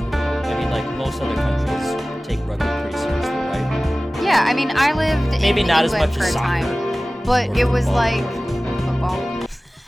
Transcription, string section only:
0.13 D3 A3 C4 F4
0.41 D3 A3 C4 F4
1.21 D3 A3 C4 F4
1.65 D3 A3 C4 F4
2.60 D3 A3 C4 F4
2.92 D3 A3 C4 F4
3.70 D3 A3 C4 F4
4.13 D3 A3 C4 F4
5.08 C3 G3 A#3 F4
5.37 C3 G3 A#3 F4
6.18 C3 G3 A#3 F4
6.60 C3 G3 A#3 F4
7.53 C3 G3 A#3 F4
7.84 C3 G3 A#3 F4
8.63 C3 G3 A#3 F4
9.10 C3 G3 A#3 F4

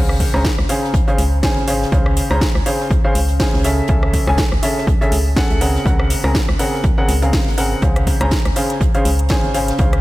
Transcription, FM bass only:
Already playing: C#2
0.34 C#2
0.59 C#2
0.94 C#2
1.18 C#2
1.57 G#1
1.92 C#2
2.31 C#2
2.55 C#2
2.91 C#2
3.15 C#2
3.54 C#2
3.89 C#2
4.27 C#2
4.52 C#2
4.87 C#2
5.12 C#2
5.50 C#2
5.86 C#2
6.24 C#2
6.49 C#2
6.84 C#2
7.09 C#2
7.47 G#1
7.82 C#2
8.21 C#2
8.45 C#2
8.81 C#2
9.05 C#2
9.44 G#1
9.79 C#2

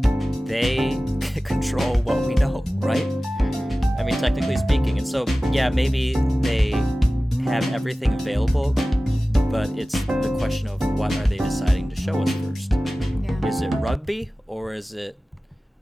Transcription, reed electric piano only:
0.04 D3 G3 C4 F4 A4
0.77 D3 G3 C4 F4 A4
1.50 D3 G3 C4 F4 A4
2.08 D3 G3 C4 F4 C5
2.82 D3 G3 C4 F4 C5
3.24 A5
3.40 D3 G3 C4 F4 A4
3.54 F5
3.83 G5
3.98 E5
4.11 D3 G3 C4 F4 G4 D5
4.40 E5
4.68 D3 G3 C4 F4 A4
5.42 D3 G3 C4 F4 A4
6.15 D3 G3 C4 F4 A4
6.72 D3 G3 C4 F4 G4
7.45 D3 G3 C4 F4 G4
8.05 D3 G3 C4 F4 G4
8.77 D3 G3 C4 F4 G4
9.35 D3 G3 C4 F4 A4
10.08 D3 G3 C4 F4 C5
10.80 D3 G3 C4 F4 A4
11.39 D3 G3 C4 F4 G4
12.13 D3 G3 C4 F4 A4
12.72 D3 G3 C4 F4 A4
13.42 D3 G3 C4 F4 A4 G5
13.73 E5

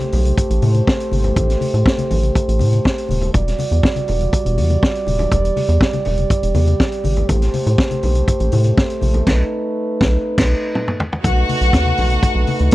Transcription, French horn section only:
Already playing: A3 G4 C5
3.33 G3 F#4 D5
5.31 G4
7.28 A3 C5
9.26 D#4 B4
11.24 A3 D#4 B4

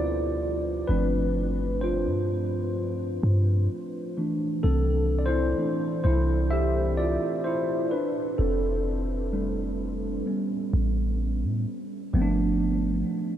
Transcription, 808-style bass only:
Already playing: D2
0.89 G1
2.06 G2
3.23 G2
4.64 C2
6.05 C2
8.39 F1
10.73 A1
11.44 A2
12.14 G1

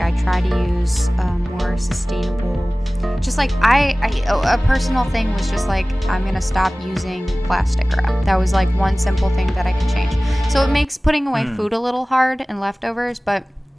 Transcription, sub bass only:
0.02 A#1
0.96 A#1
1.28 F1
1.59 F1
2.54 F1
3.48 F1
4.12 F1
4.75 F1
5.07 F1
6.01 F1
7.27 D#1
7.59 A#1
8.53 A#1
9.17 A#1
9.80 A#1
10.12 A#1

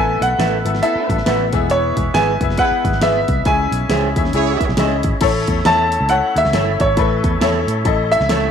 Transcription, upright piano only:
Already playing: A2 B3 E4 A4 E5
0.38 B3 E4 A4 E5
0.65 B3 E4 A4 E5
0.82 B3 E4 A4 E5
1.26 B3 E4 A4 F#5
1.53 E3 B3 E4 G#4 E5
2.14 B3 E4 G#4 E5
2.41 B3 E4 G#4 E5
2.58 B3 E4 G#4 E5
3.01 B3 E4 G#4 E5
3.45 C#3 C#4 E4 G#4 E5
3.89 C#4 E4 G#4 E5
4.16 C#4 E4 G#4 E5
4.33 C#4 E4 G#4 E5
4.77 C#4 E4 G#4 D#5
5.21 A2 E4 A4 C#5
5.65 E4 A4 C#5
6.09 E4 A4 C#5
6.53 E4 A4 C#5
6.97 A2 E4 A4 B4
7.41 E4 A4 C#5
7.85 E4 A4 D#5
8.29 E4 A4 C#5

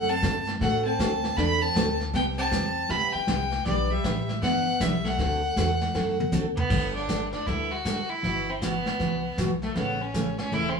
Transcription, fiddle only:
Already playing: F#5
0.10 A5
0.61 F#5
0.85 A5
1.37 B5
1.62 A5
2.15 G5
2.38 A5
2.90 B5
3.13 G5
3.66 D5
3.91 E5
4.42 F#5
4.81 E5
5.07 F#5
6.56 B3
6.95 D4
7.33 D4
7.47 E4
7.72 F#4
8.09 E4
8.49 C4
8.63 B3
9.63 A3
9.76 B3
10.01 C#4
10.39 C#4
10.54 E4
10.69 C4
10.77 C#4

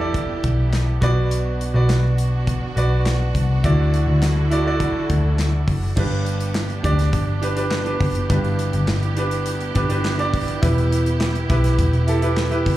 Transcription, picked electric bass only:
Already playing: E2
0.44 B1
1.02 B1
1.74 B1
2.77 B1
3.35 C2
3.64 D2
4.07 D2
5.10 D2
5.68 F#1
5.97 G1
6.84 D2
7.13 G1
8.00 F#1
8.30 G1
8.74 G1
8.88 G1
9.76 G1
10.63 E1
11.50 B1
11.79 E1
12.66 F#1

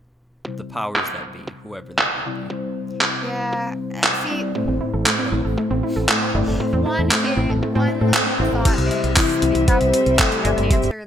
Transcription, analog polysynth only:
0.45 C3 G3 C4 E4 C5
2.24 C3 G3 C4 E4 D5
2.50 C3 G3 C4 E4 C5
4.30 G3 C4 E4 D5
4.55 A2 A3 C4 E4 C5
6.35 A2 A3 C4 E4 D5
6.60 A2 A3 C4 E4 C5
8.01 A2 A3 C4 E4 C5
8.40 A3 C4 E4 C5
8.65 C3 G3 C4 E4 C5
10.45 C3 G3 C4 E4 D5
10.70 C3 G3 C4 C5 E5

